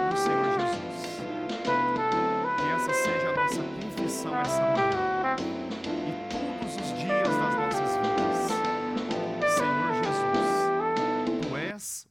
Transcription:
Already playing: upright bass D2, saxophone section C3 F#3 B3 E4, steel-string acoustic guitar D3 C4 F#4 B4, trumpet F#4
0.11 trumpet G4, ride
0.25 upright bass G1, steel-string acoustic guitar G2 F3 B3 E4, saxophone section B2 A3 E4 F4, grand piano F3 A3 B3 D4 E4, kick, ride
0.42 snare
0.58 trumpet F4, snare
0.72 upright bass A1, steel-string acoustic guitar G2 F3 B3 E4, kick, hi-hat pedal, ride
1.04 ride
1.18 upright bass B1, steel-string acoustic guitar G2 F3 B3 E4, kick
1.49 muted upright bass stroke, snare, ride
1.64 upright bass C2, steel-string acoustic guitar G2 F3 B3 E4, grand piano F3 A3 B3 D4 E4, trumpet B4, kick, snare, hi-hat pedal, ride
1.96 trumpet A4, kick, ride
2.10 upright bass D2, saxophone section C3 F#3 E4, steel-string acoustic guitar D3 C4 F#4 B4, grand piano F#3 A3 B3 C4 E4, kick, ride
2.44 trumpet B4
2.57 upright bass E2, steel-string acoustic guitar D3 C4 F#4 B4, kick, hi-hat pedal, ride
2.88 trumpet C5, muted upright bass stroke, ride
3.03 upright bass F#2, steel-string acoustic guitar D3 C4 F#4 B4, kick, snare, ride
3.36 trumpet B4, kick
3.50 upright bass D2, steel-string acoustic guitar D3 C4 F#4 B4, grand piano F#3 A3 B3 C4 E4, kick, hi-hat pedal, ride
3.81 ride
3.96 upright bass A1, steel-string acoustic guitar A2 G3 C4 E4, grand piano G3 A3 B3 C4 E4, kick, ride
4.00 saxophone section C3 G3 A3
4.32 trumpet B3
4.44 upright bass C2, steel-string acoustic guitar A2 G3 C4 E4, trumpet E4, kick, hi-hat pedal, ride
4.75 trumpet G4, snare, ride
4.91 upright bass D2, saxophone section C3 F#3 B3, steel-string acoustic guitar D3 C4 F#4 B4, trumpet F#4, kick, ride
5.24 trumpet C4
5.37 upright bass F#2, steel-string acoustic guitar D3 C4 F#4 B4, grand piano F#3 A3 B3 C4 E4, kick, hi-hat pedal, ride
5.70 snare
5.84 upright bass G2, steel-string acoustic guitar G2 F3 B3 E4, saxophone section D3 A3 B3 F4, grand piano F3 A3 B3 D4 E4, kick, ride
6.30 upright bass F2, steel-string acoustic guitar G2 F3 B3, kick, hi-hat pedal, ride
6.35 steel-string acoustic guitar E4
6.62 kick, ride
6.78 upright bass E2, steel-string acoustic guitar G2 F3 B3 E4, kick, ride
7.09 trumpet D5
7.24 upright bass D2, steel-string acoustic guitar G2 F3 B3 E4, grand piano F3 A3 B3 D4 E4, trumpet B4, kick, hi-hat pedal, ride
7.58 trumpet A4
7.70 upright bass B1, steel-string acoustic guitar G2 F3 B3 E4, kick, ride
7.74 trumpet G4
8.02 snare
8.15 upright bass A1, steel-string acoustic guitar G2 F3 B3 E4, grand piano F3 A3 B3 D4 E4, kick, hi-hat pedal, ride
8.48 trumpet A4, snare, ride
8.61 upright bass G1, steel-string acoustic guitar G2 F3 B3 E4, saxophone section E4, kick, ride
8.96 snare
9.09 upright bass A1, steel-string acoustic guitar G2 F3 B3 E4, grand piano F3 A3 B3 D4 G4, kick, hi-hat pedal, ride
9.41 trumpet D5, ride
9.55 upright bass G1, steel-string acoustic guitar G2 F3 B3 E4, kick, ride
9.60 trumpet B4
9.90 trumpet A4
10.02 upright bass D2, steel-string acoustic guitar G2 F3 B3 E4, trumpet G4, kick, hi-hat pedal, ride
10.33 grand piano F3 A3 B3 D4 E4, snare, ride
10.49 upright bass E2, steel-string acoustic guitar G2 F3 B3 E4, kick
10.80 trumpet A4
10.95 upright bass B1, steel-string acoustic guitar G2 F3 B3 E4, kick, hi-hat pedal, ride
11.26 grand piano E3 A3 B3 C4 A4, ride
11.42 upright bass D2, saxophone section C3 F#3 B3 E4, steel-string acoustic guitar D3 C4 F#4 B4, kick, ride

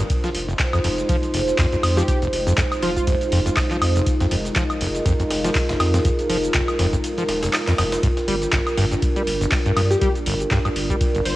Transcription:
0.10 analog synth pad G#3 D#4 F4 C5, kick, closed hi-hat, ride, cabasa
0.24 acid bass F3, snare, closed hi-hat, cabasa
0.35 analog synth bass F1, open hi-hat, ride
0.48 acid bass F1, snare, closed hi-hat, cabasa
0.59 kick, snare, clap, closed hi-hat, ride, cabasa
0.73 acid bass F2, closed hi-hat, cabasa, high woodblock
0.84 analog synth bass F1, acid bass F2, open hi-hat, ride
0.98 snare, closed hi-hat, cabasa
1.09 acid bass F3, kick, closed hi-hat, ride, cabasa
1.23 closed hi-hat, cabasa
1.34 acid bass F1, analog synth bass F1, open hi-hat
1.48 snare, closed hi-hat, cabasa
1.58 acid bass F2, kick, snare, clap, open hi-hat, ride, cabasa
1.72 acid bass F2, closed hi-hat, cabasa
1.83 analog synth bass F2, open hi-hat, ride, high woodblock
1.97 acid bass F3, digital synth lead G4, snare, closed hi-hat, cabasa
2.08 digital synth lead G4, kick, closed hi-hat, ride, cabasa
2.22 acid bass F1, closed hi-hat, cabasa
2.33 analog synth bass F1, open hi-hat, ride
2.47 acid bass F2, closed hi-hat, ride, cabasa
2.58 acid bass F2, kick, snare, clap, closed hi-hat, ride, cabasa
2.72 closed hi-hat, cabasa, high woodblock
2.82 analog synth bass F1, acid bass F3, digital synth lead F4, open hi-hat, ride
2.96 digital synth lead F4, kick, closed hi-hat, cabasa
3.07 acid bass F1, kick, closed hi-hat, ride, cabasa
3.21 closed hi-hat, cabasa
3.32 analog synth bass F1, acid bass F2, open hi-hat, ride
3.46 acid bass F2, snare, closed hi-hat, cabasa
3.57 kick, snare, clap, open hi-hat, ride, cabasa, high woodblock
3.71 acid bass F3, clap, closed hi-hat, cabasa
3.82 analog synth bass F2, open hi-hat, ride, high woodblock
3.96 acid bass F1, closed hi-hat, ride, cabasa
4.06 analog synth pad A#4, kick, closed hi-hat, ride, cabasa
4.20 acid bass F2, snare, closed hi-hat, cabasa
4.31 analog synth bass F1, acid bass F2, open hi-hat, ride
4.45 snare, closed hi-hat, cabasa
4.56 acid bass F3, kick, snare, clap, closed hi-hat, ride, cabasa
4.70 closed hi-hat, cabasa, high woodblock
4.81 acid bass F1, analog synth bass F1, open hi-hat, ride
4.95 snare, closed hi-hat, cabasa
5.06 acid bass F2, kick, closed hi-hat, ride, cabasa
5.19 acid bass F2, closed hi-hat, cabasa
5.30 analog synth bass F1, snare, open hi-hat, ride
5.44 acid bass F3, snare, closed hi-hat, ride, cabasa
5.55 kick, snare, clap, open hi-hat, ride, cabasa
5.69 acid bass F1, snare, closed hi-hat, ride, cabasa
5.80 analog synth bass F2, snare, open hi-hat, ride, high woodblock
5.94 acid bass F2, snare, closed hi-hat, ride, cabasa
6.05 acid bass F2, kick, closed hi-hat, ride, cabasa
6.19 closed hi-hat, cabasa
6.30 analog synth bass F1, acid bass F3, open hi-hat, ride
6.44 closed hi-hat, ride, cabasa
6.54 acid bass F1, kick, snare, clap, closed hi-hat, ride, cabasa
6.68 closed hi-hat, cabasa, high woodblock
6.79 analog synth bass F1, acid bass F2, snare, open hi-hat, ride
6.93 acid bass F2, kick, closed hi-hat, cabasa
7.04 closed hi-hat, ride, cabasa
7.18 acid bass F3, snare, closed hi-hat, cabasa
7.29 analog synth bass D#1, snare, open hi-hat, ride
7.43 acid bass F1, snare, closed hi-hat, ride, cabasa
7.54 snare, clap, open hi-hat, ride, cabasa, high woodblock
7.67 acid bass F2, snare, clap, closed hi-hat, ride, cabasa
7.78 analog synth bass F1, acid bass F2, snare, open hi-hat, ride, high woodblock
7.92 snare, closed hi-hat, ride, cabasa
8.03 acid bass G2, analog synth pad G3 D4, kick, closed hi-hat, ride, cabasa
8.17 snare, closed hi-hat, cabasa
8.28 analog synth bass G1, acid bass G3, open hi-hat, ride
8.42 snare, closed hi-hat, cabasa
8.53 acid bass G1, kick, snare, clap, closed hi-hat, ride, cabasa
8.67 closed hi-hat, cabasa, high woodblock
8.78 analog synth bass G1, acid bass G2, open hi-hat, ride
8.91 acid bass G2, snare, closed hi-hat, cabasa
9.02 kick, closed hi-hat, ride, cabasa
9.16 acid bass G3, closed hi-hat, cabasa
9.27 analog synth bass G1, open hi-hat
9.41 acid bass G1, snare, closed hi-hat, cabasa
9.52 kick, snare, clap, open hi-hat, ride, cabasa
9.66 acid bass G2, closed hi-hat, cabasa
9.77 analog synth bass G2, acid bass G2, open hi-hat, ride, high woodblock
9.91 digital synth lead G4, snare, closed hi-hat, cabasa
10.01 acid bass G3, digital synth lead G4, kick, closed hi-hat, ride, cabasa
10.15 closed hi-hat, cabasa
10.26 analog synth bass G1, acid bass G1, open hi-hat, ride
10.40 closed hi-hat, ride, cabasa
10.51 acid bass G2, kick, snare, clap, closed hi-hat, ride, cabasa
10.65 acid bass G2, closed hi-hat, cabasa, high woodblock
10.76 analog synth bass G1, open hi-hat, ride
10.90 acid bass G3, kick, closed hi-hat, cabasa
11.01 kick, closed hi-hat, ride, cabasa
11.15 acid bass G1, closed hi-hat, cabasa
11.25 analog synth bass G1, digital synth lead C5, open hi-hat, ride

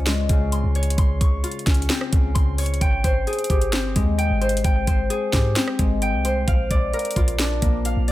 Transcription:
Already playing: 808-style bass C#2, harp C#4 D#4 F4 D#5 C6 C#6
0.06 harp G#3, snare, closed hi-hat
0.29 808-style bass C#2, harp C#3, kick, closed hi-hat
0.52 harp C6, closed hi-hat
0.64 808-style bass C#2
0.75 harp C#5, closed hi-hat
0.83 closed hi-hat
0.90 closed hi-hat
0.98 808-style bass C#2, harp C6, kick, closed hi-hat
1.21 808-style bass C#2, harp C#6, kick, closed hi-hat
1.43 harp F4, closed hi-hat
1.51 closed hi-hat
1.59 closed hi-hat
1.66 808-style bass C#2, harp C#4, kick, snare, closed hi-hat
1.74 closed hi-hat
1.82 closed hi-hat
1.90 harp C4, snare, closed hi-hat
2.01 cross-stick
2.13 808-style bass C#2, harp C#3, kick, closed hi-hat
2.35 808-style bass C#2, harp C6, kick, closed hi-hat
2.58 harp C#5, closed hi-hat, open hi-hat
2.66 closed hi-hat
2.74 closed hi-hat
2.81 808-style bass G#1, harp G5, kick, closed hi-hat
3.04 808-style bass G#1, harp C5, kick, closed hi-hat
3.27 harp G#4, closed hi-hat
3.33 closed hi-hat
3.39 closed hi-hat
3.44 closed hi-hat
3.50 808-style bass G#1, harp G4, kick, closed hi-hat
3.61 closed hi-hat
3.73 808-style bass G1, harp C4, snare, closed hi-hat
3.96 808-style bass D#2, harp G#3, kick, closed hi-hat
4.18 harp G5, closed hi-hat
4.30 808-style bass G#1
4.41 harp C5, closed hi-hat
4.49 closed hi-hat
4.57 closed hi-hat
4.64 808-style bass G#1, harp G5, kick, closed hi-hat
4.87 808-style bass G#1, harp C5, kick, closed hi-hat
5.10 harp G#4, closed hi-hat
5.33 808-style bass G#2, harp G4, kick, snare, closed hi-hat
5.56 harp C4, snare, closed hi-hat
5.68 cross-stick
5.79 808-style bass G#1, harp G#3, kick, closed hi-hat
6.02 harp G5, closed hi-hat
6.13 808-style bass C2
6.25 harp C5, closed hi-hat
6.47 808-style bass A#1, harp F5, kick, closed hi-hat
6.71 808-style bass A#1, harp D5, kick, closed hi-hat
6.93 harp A#4, closed hi-hat
6.99 closed hi-hat
7.05 closed hi-hat
7.11 closed hi-hat
7.16 808-style bass A#1, harp F4, kick, closed hi-hat
7.28 closed hi-hat
7.39 harp D4, snare, closed hi-hat
7.62 808-style bass A#1, harp A#3, kick, closed hi-hat
7.85 harp F5, closed hi-hat
7.97 808-style bass A#1
8.08 closed hi-hat

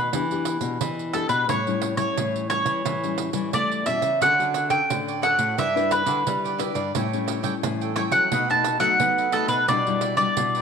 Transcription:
Already playing: mandolin B4
0.13 nylon-string guitar E3 B3 D4 G4, pandeiro
0.31 nylon-string guitar B3 D4 G4, pandeiro
0.45 pandeiro
0.61 nylon-string guitar B2 B3 D4 G4, pandeiro
0.81 nylon-string guitar B2 E3, pandeiro
0.99 pandeiro
1.13 nylon-string guitar B3 D4 G4, mandolin A4, pandeiro
1.29 nylon-string guitar B2, mandolin B4, pandeiro
1.49 nylon-string guitar A2 G3 C#4 E4, mandolin C#5, pandeiro
1.67 nylon-string guitar G3 C#4 E4, pandeiro
1.82 pandeiro
1.97 nylon-string guitar G3 C#4 E4, mandolin C#5, pandeiro
2.17 nylon-string guitar A2 E3, pandeiro
2.36 pandeiro
2.49 nylon-string guitar G3 C#4 E4, mandolin C#5, pandeiro
2.65 nylon-string guitar E3, pandeiro
2.85 nylon-string guitar A2 E3, pandeiro
3.03 nylon-string guitar G3 C#4 E4, pandeiro
3.18 pandeiro
3.33 nylon-string guitar E3 G3 C#4 E4, pandeiro
3.53 nylon-string guitar E3 A3, mandolin D5, pandeiro
3.72 pandeiro
3.86 nylon-string guitar B2 G3 C#4 E4, mandolin E5, pandeiro
4.02 nylon-string guitar C#3, pandeiro
4.21 nylon-string guitar D3 C#4 F#4 A4, cavaquinho F#4 A4 C#5 D5, mandolin F#5, pandeiro
4.39 nylon-string guitar C#4 F#4 A4, pandeiro
4.54 cavaquinho F#4 A4 C#5 D5, pandeiro
4.69 nylon-string guitar C#4 A4, cavaquinho F#4 A4 C#5 D5, mandolin G5, pandeiro
4.90 nylon-string guitar A2 D3, pandeiro
5.08 cavaquinho A4 C#5 D5, pandeiro
5.22 nylon-string guitar C#4 F#4 A4, cavaquinho F#4 A4 C#5 D5, mandolin F#5, pandeiro
5.38 nylon-string guitar A2, cavaquinho A4 C#5 D5, pandeiro
5.57 nylon-string guitar G2 G3 D4 E4 B4, cavaquinho E4 G4 B4 D5, mandolin E5, pandeiro
5.76 nylon-string guitar D4 E4 B4, cavaquinho G4 B4 D5, pandeiro
5.91 mandolin B4, pandeiro
6.06 nylon-string guitar D3 D4 E4 B4, cavaquinho E4 G4 B4 D5, pandeiro
6.26 nylon-string guitar D3 G3, pandeiro
6.44 cavaquinho G4 B4 D5, pandeiro
6.58 nylon-string guitar D4 E4 B4, cavaquinho E4 G4 B4 D5, pandeiro
6.74 nylon-string guitar G2, cavaquinho G4 B4 D5, pandeiro
6.95 nylon-string guitar A2 G3 C#4 E4, cavaquinho G4 A4 C#5 G5, pandeiro
7.13 nylon-string guitar G3 C#4 E4, pandeiro
7.27 cavaquinho G4 A4 C#5 G5, pandeiro
7.43 nylon-string guitar G3 C#4 E4, cavaquinho G4 A4 C#5 G5, pandeiro
7.63 nylon-string guitar A2 E3, pandeiro
7.81 cavaquinho A4 C#5 G5, pandeiro
7.96 nylon-string guitar G3 C#4 E4, cavaquinho G4 A4 C#5 G5, mandolin C#5, pandeiro
8.11 nylon-string guitar F#3, cavaquinho A4 C#5 G5, mandolin F#5, pandeiro
8.32 nylon-string guitar B2 A3 D#4 F#4, cavaquinho D#4 A4 B4 D#5, pandeiro
8.50 nylon-string guitar A3 D#4 F#4, cavaquinho A4 B4 D#5, mandolin A5, pandeiro
8.64 pandeiro
8.80 nylon-string guitar F#3 A3 D#4 F#4, cavaquinho D#4 A4 B4 D#5, mandolin F#5, pandeiro
9.00 nylon-string guitar F#3 B3, pandeiro
9.18 cavaquinho A4 B4 D#5, pandeiro
9.32 nylon-string guitar A3 D#4 F#4, cavaquinho D#4 A4 B4 D#5, mandolin A4, pandeiro
9.48 nylon-string guitar B2, cavaquinho A4 B4 D#5, mandolin B4, pandeiro
9.68 nylon-string guitar B2 G3 D4 E4, cavaquinho E4 G4 B4 D5, mandolin D5, pandeiro
9.87 nylon-string guitar G3 D4 E4, pandeiro
10.01 cavaquinho E4 G4 B4 D5, pandeiro
10.17 nylon-string guitar G3 D4 E4, cavaquinho E4 G4 B4 D5, mandolin D5, pandeiro
10.37 nylon-string guitar B2, pandeiro
10.55 cavaquinho G4 B4 D5, pandeiro

